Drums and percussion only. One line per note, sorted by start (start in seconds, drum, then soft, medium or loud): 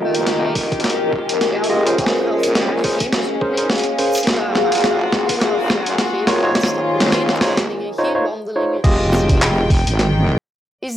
0.15 closed hi-hat medium
0.27 snare medium
0.27 closed hi-hat medium
0.55 kick loud
0.55 open hi-hat medium
0.72 kick loud
0.72 closed hi-hat soft
0.80 closed hi-hat soft
0.84 snare medium
0.84 closed hi-hat medium
0.90 closed hi-hat medium
1.13 kick medium
1.29 closed hi-hat medium
1.41 snare soft
1.41 closed hi-hat soft
1.64 open hi-hat medium
1.87 closed hi-hat medium
1.98 kick loud
1.98 closed hi-hat medium
2.06 snare medium
2.43 closed hi-hat medium
2.55 snare medium
2.55 closed hi-hat medium
2.84 kick loud
2.84 open hi-hat medium
3.00 kick loud
3.00 closed hi-hat medium
3.13 snare medium
3.13 closed hi-hat medium
3.41 kick loud
3.57 closed hi-hat medium
3.70 snare medium
3.70 closed hi-hat soft
3.72 closed hi-hat soft
3.75 closed hi-hat soft
3.78 closed hi-hat soft
3.84 closed hi-hat soft
3.98 open hi-hat medium
4.15 closed hi-hat medium
4.18 closed hi-hat medium
4.23 kick loud
4.23 closed hi-hat soft
4.27 snare medium
4.27 closed hi-hat medium
4.33 closed hi-hat soft
4.36 closed hi-hat soft
4.55 snare medium
4.72 closed hi-hat medium
4.75 closed hi-hat medium
4.78 closed hi-hat soft
4.84 snare medium
4.84 closed hi-hat medium
5.12 kick loud
5.12 snare medium
5.29 kick loud
5.29 closed hi-hat medium
5.29 open hi-hat medium
5.41 snare medium
5.41 closed hi-hat medium
5.70 kick medium
5.70 snare medium
5.86 closed hi-hat medium
5.98 snare medium
5.98 closed hi-hat medium
6.27 snare medium
6.27 open hi-hat medium
6.55 kick loud
6.55 snare medium
6.55 closed hi-hat medium
6.63 snare medium
7.00 snare medium
7.00 closed hi-hat medium
7.02 snare medium
7.06 snare soft
7.09 snare soft
7.11 snare soft
7.12 snare loud
7.12 closed hi-hat medium
7.29 snare medium
7.41 kick loud
7.41 snare loud
7.41 open hi-hat medium
7.57 kick loud
7.57 snare medium
7.57 closed hi-hat medium
8.84 kick loud
8.84 closed hi-hat medium
8.84 crash loud
9.13 snare medium
9.29 kick loud
9.29 closed hi-hat medium
9.42 clap loud
9.42 closed hi-hat medium
9.70 kick loud
9.70 open hi-hat medium
9.87 closed hi-hat medium
9.99 snare medium
9.99 closed hi-hat medium